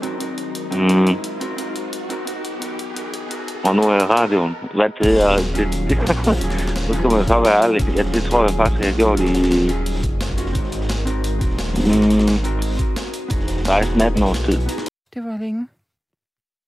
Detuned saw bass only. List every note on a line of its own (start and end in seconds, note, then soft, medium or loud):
5.03 5.91 D#1 loud
5.90 6.40 A#1 medium
6.41 7.26 D#1 loud
7.79 8.67 D#1 medium
8.65 9.16 A#1 medium
9.17 10.05 D#1 loud
10.03 10.39 F#1 medium
10.38 10.54 F1 medium
10.55 11.43 G#1 loud
11.41 11.92 D#1 medium
11.93 12.78 G#1 loud
13.31 14.18 E1 loud
14.17 14.67 B1 medium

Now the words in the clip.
Mm. Og nu er jeg i radioen. Hvad det hedder... Det, nu skal man så være ærlig. Ja, det tror jeg faktisk, jeg har gjort i... Mm, 16-18 års tid. Det var længe.